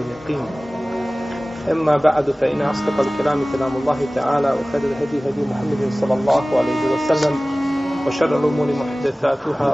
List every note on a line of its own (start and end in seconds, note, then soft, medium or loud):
0.00 0.47 D#3 medium
0.49 1.94 A#3 medium
2.41 3.29 G#3 medium
2.41 3.30 D#4 medium
3.33 3.81 C#4 medium
3.80 4.29 B3 medium
4.29 5.26 A#3 medium
5.26 6.30 B2 medium
5.26 6.32 G#3 medium
6.35 7.29 D#4 medium
7.30 8.21 C#4 medium
8.22 9.06 B3 medium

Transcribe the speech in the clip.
اليقين. أما بعد فإن أصدق الكلام كلام الله تعالى وخير الهدي هدي محمد صلى الله عليه وسلم وشر الأمور محدثاتها